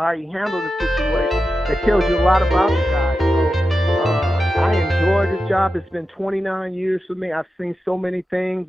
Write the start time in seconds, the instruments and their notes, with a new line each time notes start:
0.46 clean electric guitar A4
0.80 sub bass F1, clean electric guitar C5
0.97 clean electric guitar D5
1.14 transistor combo organ F4 A4 C5
1.31 sub bass A1, clean electric guitar E5
1.49 sub bass F1
1.66 clean electric guitar F5
1.83 sub bass F1, transistor combo organ F4 A4 C5
2.01 clean electric guitar D5
2.18 sub bass C2
2.35 clean electric guitar C5
2.51 transistor combo organ E4 G4 C5, clean electric guitar A#4
2.68 sub bass E2, clean electric guitar C5
2.86 sub bass C2
3.19 sub bass E2, transistor combo organ E4 G4 C5, clean electric guitar A#4
3.54 sub bass F2, clean electric guitar C5
3.71 clean electric guitar D5
3.87 transistor combo organ F4 A4 C5
4.05 sub bass A2, clean electric guitar E5
4.22 sub bass F2, clean electric guitar F5
4.40 clean electric guitar G5
4.55 sub bass F2, transistor combo organ F4 A4 C5
4.73 clean electric guitar F5
4.90 sub bass F2, clean electric guitar C5
5.23 transistor combo organ F4 A4 C5
5.40 sub bass A2
5.57 sub bass F2
5.90 sub bass F2, transistor combo organ F4 A4 C5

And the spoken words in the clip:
how he handles the situation that tells you a lot about the guy. So uh, I enjoy this job. It's been 29 years for me. I've seen so many things,